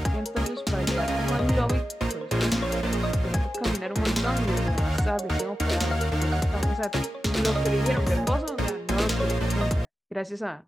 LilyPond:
<<
  \new Staff \with { instrumentName = "Synth pluck" } { \time 4/4 \key bes \minor \tempo 4 = 146 aes''8 r4. r16 f''8 r8 ees''8 r16 | ees''8 r4. r16 des''8 r8 ees''8 r16 | aes''8 r4. r16 f''8 r8 aes''8 r16 | ges''8 r4. r16 f''8 r8 ges''8 r16 |
aes''8 r4. r16 ees''8 r8 des''8 r16 | ees''8 r4. r16 des''8 r8 ees''8 r16 | }
  \new Staff \with { instrumentName = "Supersaw synth" } { \time 4/4 \key bes \minor <des' aes' bes' ees'' f''>16 r8 <des' aes' bes' ees'' aes''>16 r8 <des' aes' bes' ees'' f''>8 <des' aes' bes' ees'' f''>8 <des' aes' bes' ees'' aes''>8. <des' aes' bes' ees'' f''>16 <des' aes' bes' ees'' bes''>16 r16 | <bes f' c'' des'' ees'' aes''>16 r8 <bes f' c'' des'' ees'' bes''>16 r8 <bes f' c'' des'' ees'' aes''>8 <bes f' c'' des'' ees'' f''>8. <bes f' c'' des'' ees'' bes''>8. <bes f' c'' des'' ees'' f''>8 | <bes f' c'' des'' ees'' aes''>16 r8 <bes f' c'' des'' ees'' bes''>16 r8 <bes f' c'' des'' ees'' aes''>8 <bes f' c'' des'' ees'' f''>8. <bes f' c'' des'' ees'' bes''>8. <ees' bes' des'' f'' ges''>8 | <ees' bes' des'' f'' ges''>16 r8 <ees' bes' des'' f'' ges''>16 r8 <ees' bes' des'' f'' ges''>8 <ees' bes' des'' f'' ges''>8. <ees' bes' des'' f'' ges''>8. <ees' bes' des'' f'' ges''>8 |
<des' aes' bes' ees'' f''>16 r8 <des' aes' bes' ees'' aes''>16 r8 <des' aes' bes' ees'' f''>8 <des' aes' bes' ees'' f''>8 <des' aes' bes' ees'' aes''>8. <des' aes' bes' ees'' f''>16 <des' aes' bes' ees'' bes''>16 r16 | <bes f' c'' des'' ees'' aes''>16 r8 <bes f' c'' des'' ees'' bes''>16 r8 <bes f' c'' des'' ees'' aes''>8 <bes f' c'' des'' ees'' f''>8. <bes f' c'' des'' ees'' bes''>8. <bes f' c'' des'' ees'' f''>8 | }
  \new Staff \with { instrumentName = "Synth arpeggio sound" } { \time 4/4 \key bes \minor r16 des''16 bes'16 r16 aes'16 des''16 r16 des''16 bes'16 r16 f''16 f''16 des''16 aes'16 bes''16 des''16 | aes'16 r8 c''16 bes'16 c''16 aes'16 r8 c''16 bes'16 c''16 aes'16 r8 c''16 | bes'16 c''16 aes'16 r8 c''16 bes'16 c''16 aes'16 r8 c''16 bes'16 c''16 bes'16 r16 | r16 ees''16 des''16 ees''16 bes'16 r8 ees''16 des''16 ees''16 bes'16 r8 ees''16 des''16 ees''16 |
aes'16 r8 des''16 bes'16 des''16 aes'16 r8 des''16 bes'16 r16 bes''16 aes'16 des''16 aes''16 | r16 c''16 bes'16 c''16 aes'16 r8 c''16 bes'16 c''16 aes'16 r8 c''16 bes'16 c''16 | }
  \new Staff \with { instrumentName = "Analog synth bass" } { \clef bass \time 4/4 \key bes \minor des,16 r8 des,16 r8 des,8 des,8 des,8. des,16 bes,,8 | bes,,16 r8 bes,,16 r8 bes,,8 bes,,8. bes,,8. bes,,8 | bes,,16 r8 bes,,16 r8 bes,,8 bes,,8. bes,,8. ees,8 | ees,16 r8 ees,16 r8 ees,8 ees,8. ees,8. ees,8 |
des,16 r8 des,16 r8 des,8 des,8 des,8. des,16 bes,,8 | bes,,16 r8 bes,,16 r8 bes,,8 bes,,8. bes,,8. bes,,8 | }
  \new DrumStaff \with { instrumentName = "Drums" } \drummode { \time 4/4 <hh bd>8 hh8 hh8 <hh bd sn>8 <hh sn>8 hh8 hh16 bd16 <hh bd>8 | <hh bd>8 hh8 hh8 hh16 sn16 <hh sn>8 hh8 hh8 <hh bd>8 | <hh bd>8 hh16 sn16 hh8 <hh bd>16 sn16 <hh sn>8 hh8 hh16 bd16 <hh bd>8 | <hh bd>8 hh8 hh8 hh16 sn16 <hh sn>8 hh8 hh8 <hh bd>8 |
<hh bd>8 hh16 sn16 hh8 <hh bd sn>16 sn16 <hh sn>8 hh8 hh16 bd16 <hho bd>8 | <hh bd>8 hh8 hh8 hh16 sn16 <hh sn>8 hh8 hh8 <hh bd>8 | }
>>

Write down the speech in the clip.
Y entonces, para llegar como al lobby, por decirlo así, tenía que caminar un montón y mi mamá estaba recién operada, o sea, tuvo que, o sea, lo que le dijeron reposo, o sea, no lo tuvo, nunca, gracias a,